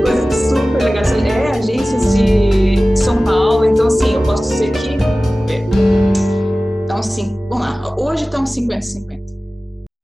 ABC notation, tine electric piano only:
X:1
M:4/4
L:1/8
Q:1/4=122
K:Gm
V:1 name="Tine electric piano"
[^FBce]8 | [FAd]8 | [^FBce]6- [FBce] [=FAd]- | [FAd]8- |
[FAd]8 |]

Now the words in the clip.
coisas super legais. É, agências de São Paulo, então assim, eu posso dizer que, vamos ver. Então, assim, vamos lá, hoje estão 50-50.